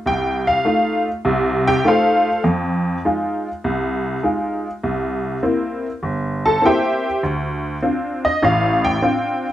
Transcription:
honky-tonk piano
0.06 C2 G5
0.47 F5
0.65 A3 D#4 F4
1.25 C2 C3
1.67 G4 G5
1.85 A3 D#4 F4 A4 C5 F5
2.44 F2
3.05 G#3 D#4 F4
3.64 C2
4.23 G#3 D#4 F4
4.83 C2
5.43 A#3 C4 E4
6.03 G1
6.46 A4 A5
6.62 A#3 C4 E4 G5
6.66 G4 C5 E5
7.23 D2
7.83 C4 D4 F4
8.25 D#5
8.42 A1 A2 F5
8.85 G5
9.02 C4 D4 F4

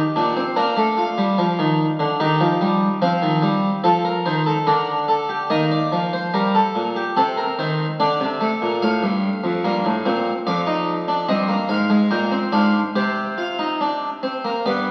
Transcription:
harpsichord
Already playing: G4
0.16 A#2 D4
0.37 C4
0.56 A#3 D4 A#4
0.77 A3
0.98 F4
1.18 G3
1.38 F3
1.59 D#3
1.99 D3
2.20 D#3 D#4 G4
2.40 F3
2.61 G3
3.02 F3 C4 F4
3.22 D#3
3.42 G3
3.84 F3 A4
4.05 A#4
4.26 D#3 C5
4.46 A4
4.67 D3 D4 A#4
5.08 A4
5.29 G4
5.50 D#3 A#3 D#5
5.71 D5
5.92 F3
6.13 C5
6.34 G3 A#4
6.55 A4
6.75 A#2
6.96 G4
7.17 C3 C4 A4
7.37 A#4
7.59 D#3 C5
8.00 D3 D4 D5
8.20 C3
8.41 A3
8.62 A#2
8.82 A2 F5
9.03 G2
9.44 F2
9.64 G2 A#3
9.85 A2
10.06 A#2 C4
10.47 F2 F4 D5
10.67 D#4
11.08 D4
11.29 G2 C4 D#5
11.48 A#3
11.69 G#2 F5
11.90 G#3
12.11 A#2 A#3 G5
12.32 C4
12.52 G#2 D4 F5
12.96 C3 G4 C5
13.38 F4
13.59 D#4
13.81 D4
14.23 C4
14.45 A#3
14.66 G2 B3 D5

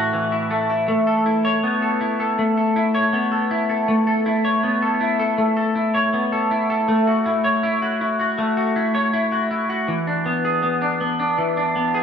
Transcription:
clean electric guitar
Already playing: A2 E3 A3 E4 F#4
0.13 E3
0.32 E4
0.51 A3
0.70 E4
0.88 A3
1.07 A4
1.26 E4
1.45 C#5
1.63 B3
1.82 A4
2.01 E4
2.20 A4
2.39 A3
2.57 A4
2.76 E4
2.95 C#5
3.13 B3
3.32 A4
3.51 E4
3.69 A4
3.88 A3
4.07 A4
4.26 E4
4.45 C#5
4.64 B3
4.82 A4
5.01 E4
5.19 A4
5.38 A3
5.57 A4
5.75 E4
5.94 C#5
6.13 B3
6.32 A4
6.51 E4
6.70 A4
6.88 A3
7.07 F#4
7.26 E4
7.44 C#5
7.63 E4
7.82 F#4
8.01 E4
8.20 F#4
8.38 A3
8.57 F#4
8.76 E4
8.95 C#5
9.13 E4
9.32 F#4
9.51 E4
9.70 F#4
9.88 E3
10.07 D4
10.26 B3
10.45 G#4
10.63 B3
10.82 D4
11.01 B3
11.20 D4
11.38 E3
11.57 D4
11.76 B3
11.95 G#4

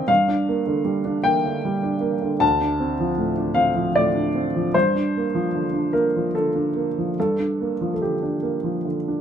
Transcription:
upright piano
Already playing: D#3 C4 D4 D#4 D#5 G5
0.08 G2 F5
0.28 D4
0.49 A#3
0.67 D3
0.85 G3
1.05 D4
1.24 A#3 G5
1.45 D3
1.65 G3
1.83 D4
2.01 A#3
2.22 D3
2.40 D2 A5
2.61 D4
2.80 C4
3.00 F3
3.17 A2
3.37 D4
3.55 C4 F5
3.76 F3
3.96 A2 D5
4.15 D4
4.35 C4
4.56 F3
4.74 G2 C5
4.95 D4
5.17 A#3
5.35 F3
5.55 D3
5.73 D4
5.93 A#3 A#4
6.16 F3
6.35 D3 A4
6.55 D4
6.76 A#3
6.98 F3
7.20 G2 A4
7.40 D4
7.61 A#3
7.81 F3
7.94 A4
8.02 D3 G4
8.23 D4
8.43 A#3
8.64 F3
8.85 D3
9.08 D4

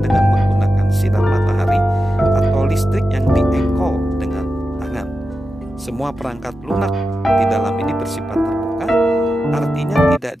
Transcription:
grand piano
Already playing: G#1 F#4 G#4 B4
0.10 G1 G5
1.17 F4 A4 A#5 D6
1.23 F6 A6
1.68 F5
2.19 G1 F4 A4 E5
3.26 D2 C4 D4 F4 D5
3.31 A4
6.70 G2
7.25 A#3 E5 G5
7.81 D4
8.36 E4
8.88 A#3 A#4 E5
9.44 D3
9.96 F2 A4 D5

